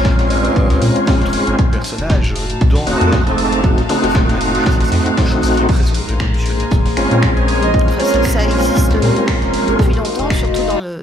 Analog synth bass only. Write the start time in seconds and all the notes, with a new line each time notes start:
Already playing: A#1
0.71 C#2
0.82 A#2
1.22 F1
1.47 G#1
1.99 F1
2.61 C2
2.87 D#1
3.01 F2
3.27 F1
4.04 F1
4.81 A1
4.92 F2
5.43 A#1
6.09 A#1
6.72 F1
6.97 G#1
7.11 A#2
7.37 A#1
8.14 A#1
8.91 C#2
9.02 A#2
9.42 F1
9.68 G#1
10.19 F1